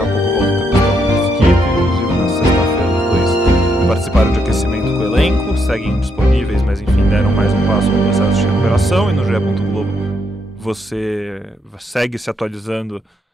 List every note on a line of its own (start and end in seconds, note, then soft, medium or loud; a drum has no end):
0.00 1.38 D3 medium
0.00 1.38 A#3 medium
0.06 0.26 G2 medium
0.06 0.73 G4 loud
0.06 0.73 G6 loud
0.39 0.47 G1 medium
0.39 0.60 G2 medium
0.39 0.48 G2 medium
0.39 0.48 A#3 medium
0.39 0.48 D4 medium
0.39 0.47 G4 medium
0.39 0.47 D5 medium
0.73 0.81 G1 loud
0.73 0.95 G2 loud
0.73 0.83 G2 loud
0.73 1.06 A#3 loud
0.73 1.06 D4 loud
0.73 1.43 D4 loud
0.73 1.06 G4 loud
0.73 1.06 D5 loud
0.73 1.42 D6 loud
0.73 taiko medium
1.07 1.15 G1 medium
1.07 1.29 G2 medium
1.07 1.17 G2 medium
1.07 1.15 A#3 medium
1.07 1.15 D4 medium
1.07 1.16 F4 medium
1.07 1.16 C5 loud
1.41 1.49 F1 loud
1.41 1.62 F2 loud
1.41 1.51 F2 loud
1.41 6.52 C3 loud
1.41 3.98 A#3 loud
1.41 1.74 C4 loud
1.41 2.09 C4 loud
1.41 1.74 F4 loud
1.41 1.74 A#4 loud
1.41 2.09 C6 loud
1.41 taiko loud
1.76 1.84 F1 medium
1.76 1.85 F2 medium
1.76 1.97 F2 medium
1.76 1.84 C4 medium
1.76 1.84 F4 medium
1.76 1.84 A4 medium
1.76 taiko low-mid medium
2.10 2.18 F1 medium
2.10 2.19 F2 medium
2.10 2.31 F3 medium
2.10 2.18 C4 medium
2.10 2.79 D#4 loud
2.10 2.18 F4 medium
2.10 2.18 A#4 medium
2.10 2.79 D#6 loud
2.44 2.52 F1 loud
2.44 2.53 F2 loud
2.44 2.65 F2 loud
2.44 2.76 C4 loud
2.44 2.76 F4 loud
2.44 2.76 A#4 loud
2.44 taiko medium
2.79 2.99 F2 medium
2.79 3.98 F4 loud
2.79 4.15 F6 loud
3.12 3.20 F1 medium
3.12 3.33 F2 medium
3.12 3.21 F2 medium
3.12 3.21 C4 medium
3.12 3.21 F4 medium
3.12 3.21 A#4 medium
3.46 3.54 F1 loud
3.46 3.55 F2 medium
3.46 3.67 F2 loud
3.46 3.79 C4 medium
3.46 3.79 F4 loud
3.46 3.79 A#4 medium
3.46 taiko medium
3.80 3.89 F1 medium
3.80 3.89 F2 medium
3.80 4.02 F2 medium
3.80 3.88 C4 medium
3.80 3.88 F4 medium
3.80 3.89 A4 medium
4.14 4.22 C2 medium
4.14 4.35 C2 loud
4.14 4.23 C2 medium
4.14 6.52 G3 medium
4.14 4.47 C4 medium
4.14 6.50 D#4 medium
4.14 4.47 G4 medium
4.14 4.46 C5 medium
4.14 6.50 D#6 loud
4.14 taiko loud
4.48 4.57 C2 medium
4.48 4.70 C2 medium
4.48 4.57 C2 medium
4.48 4.57 C4 medium
4.48 4.57 F4 medium
4.48 4.57 G4 medium
4.48 4.56 A#4 medium
4.48 taiko low-mid medium
4.82 4.91 C2 medium
4.82 5.04 C3 medium
4.82 4.91 C4 medium
4.82 4.90 G4 soft
4.82 4.91 G4 medium
4.82 4.91 C5 medium
5.16 5.24 C2 medium
5.16 5.25 C2 medium
5.16 5.37 C2 loud
5.16 5.49 C4 medium
5.16 5.49 G4 medium
5.16 5.49 C5 medium
5.16 taiko medium
5.51 5.71 C2 medium
5.85 5.93 C2 soft
5.85 6.06 C2 medium
5.85 5.94 C2 soft
5.85 5.93 C4 soft
5.85 5.93 G4 soft
5.85 5.94 G4 medium
5.85 5.94 C5 medium
6.19 6.27 C2 medium
6.19 6.28 C2 medium
6.19 6.40 C2 loud
6.19 6.51 C4 medium
6.19 6.51 G4 medium
6.19 6.51 C5 medium
6.19 taiko medium
6.53 6.61 C2 soft
6.53 6.62 C2 soft
6.53 6.74 C2 medium
6.53 6.62 C4 medium
6.53 6.62 F4 medium
6.53 6.62 G4 medium
6.53 6.62 A#4 medium
6.87 10.01 G1 medium
6.87 10.03 G2 medium
6.87 10.03 D3 medium
6.87 10.03 G3 medium
6.87 10.02 A#3 medium
6.87 10.03 A#3 medium
6.87 10.02 G4 medium
6.87 10.02 D5 medium
6.87 10.02 G6 medium
6.87 taiko loud
6.87 impact medium
8.58 taiko mid medium
8.76 taiko low medium